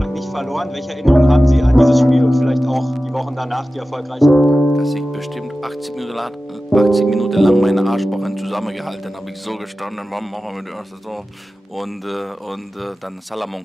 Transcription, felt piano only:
Already playing: G3 D4 F#4 B4
1.05 C#3 C4 F4 D5
1.15 D#5
1.73 C3 B3
1.77 E4 D5
4.21 D3 D4
4.25 F#4 C5
6.72 G#3 D#4 G4 C5
7.36 G3 D4
7.44 F#4
7.48 B4

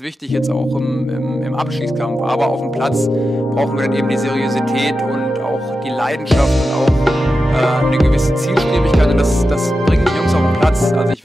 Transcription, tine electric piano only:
0.28 C3 A#3 D4
0.33 D#4 C5
1.81 F4 D5
2.00 F5
2.19 A#4 G5
2.38 F5
2.75 G4 D#5
2.91 A#2 A#3 D4 G4
2.96 G#4 C5
6.30 C3 C4 D#4 A#4 D5
7.80 C3 C4 D#4 A#4 C5
8.92 A#2 F3 C4 G4 G#4 C#5
9.02 D5
10.44 D#5
10.80 A#2 F3 C4 G4 G#4 D5 F5

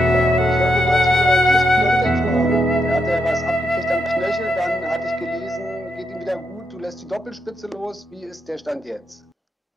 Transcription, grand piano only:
Already playing: E1 E2 E3 A3 C#4 F#4
0.14 C#5
0.40 A4
0.64 C#5
0.91 A4
1.18 F#4
1.48 C#4
1.77 A3
2.05 E2
2.14 B2
2.24 G#3
2.33 B3
2.43 D#4
2.52 G#4

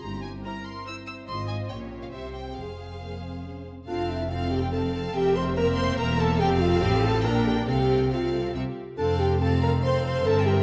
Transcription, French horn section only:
0.03 C4 E4
0.46 C4 E4
0.87 C4 E4
1.29 C4 F4
1.71 C#4 F4
2.13 C4 G4
2.56 C4 G#4
3.00 A#3
3.21 C4
3.44 C#4
3.66 C4
3.88 F4
4.09 E4
4.29 F4
4.50 G4
4.72 A4
4.94 A4
5.15 G4
5.36 C5
5.57 A#4
5.78 C5
5.98 A#4
6.19 A4
6.39 G4
6.60 F4
6.81 G4
7.03 A4
7.25 A#4
7.46 G4
7.68 G4
8.12 F4
8.98 A4
9.18 G4
9.40 A4
9.62 A#4
9.84 C5
10.05 C5
10.25 A4
10.46 G4

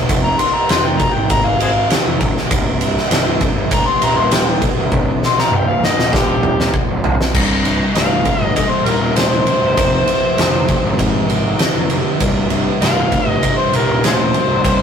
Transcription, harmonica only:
0.24 A#5
0.40 C6
0.54 A#5
0.70 C6
0.85 G5
0.99 A#5
1.13 G5
1.31 A#5
1.46 F5
1.62 G#4 C5 F5
3.74 A#5
3.87 C6
4.04 A#5
4.17 C6
4.34 G5
5.26 C6
5.41 A#5
5.56 G5
5.69 F5
5.85 D#5
6.14 G4
7.95 F5
8.56 D#5
8.70 C5
8.86 A#4
9.17 C5
12.82 F5
13.29 D#5
13.44 D#5
13.57 C5
13.75 A#4
14.05 F4 G#4 C5

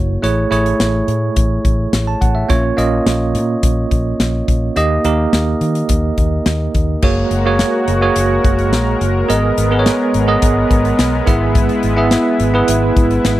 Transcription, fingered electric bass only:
Already playing: F#1
0.23 A1
0.51 A1
0.80 A1
1.08 A2
1.37 A1
1.65 A1
1.93 A1
2.22 A1
2.50 A#1
2.78 A#1
3.06 A#1
3.34 A#2
3.63 A#1
3.91 A#1
4.20 A#1
4.48 A#1
4.76 D#2
5.05 D#2
5.33 D#2
5.61 D#3
5.89 D#2
6.18 D#2
6.46 D#2
6.75 D#2
7.03 F#1
7.31 F#1
7.88 F#1
8.16 F#1
8.45 F#1
8.73 A#1
9.01 F#1
9.30 G#1
9.58 G#1
10.15 G#1
10.43 G#1
10.71 G#1
10.99 B1
11.28 G#1
11.84 G#1
12.40 G#1
12.69 G#1
12.96 G#1
13.25 G#1

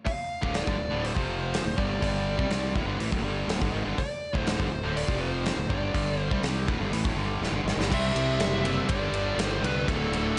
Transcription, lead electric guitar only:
0.06 F5
0.55 D5
1.06 C5
1.78 D5
2.04 D5
3.99 D5
4.49 C5
4.96 D5
5.21 C5
5.69 D5
6.21 C5
7.94 E5
8.89 D5
9.45 C5
9.65 B4
9.89 A4
10.13 A4

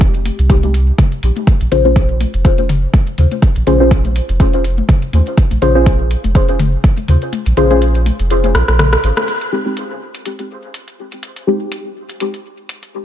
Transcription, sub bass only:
Already playing: F1
0.39 C2
1.23 A#1
1.61 A#1
1.72 A#1
2.34 F1
3.18 D#2
3.56 A#1
3.67 A#1
4.29 F1
5.13 D#2
5.51 A#1
5.62 A#1
6.24 F1
7.08 D#2
7.46 A#1
7.57 A#1
8.19 F1
8.55 A#1
8.68 A#1
9.03 G#1

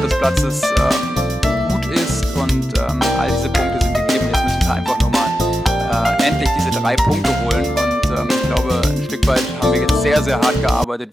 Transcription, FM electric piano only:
Already playing: C4 F4 A4 D5
1.16 C4 F4 A4 D5
1.43 A#3 D#4 A4 D5
1.49 E4
3.02 C4 E4 A#4 D5
3.28 C4 E4 A#4 D5
3.54 C4 F4 A4 D#5
5.39 C4 F4 A4 D#5
5.66 C4 G4 A#4 D5
7.51 C4 F4 A4 D5
9.62 C4 F4 A4 D5
9.88 A#3 D#4 A4 D5
9.95 E4

